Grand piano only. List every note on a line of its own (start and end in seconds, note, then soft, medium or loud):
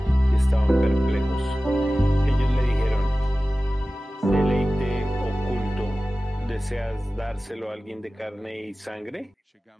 0.68 4.24 G3 soft
0.68 4.28 C4 soft
0.68 4.28 E4 soft
0.68 4.29 B4 medium
1.64 4.28 D4 soft
1.64 4.29 G4 soft
1.64 4.29 C5 soft
4.23 7.35 G2 medium
4.23 7.38 G3 soft
4.28 7.41 B3 soft
4.32 7.45 F#4 soft
4.32 7.47 A4 medium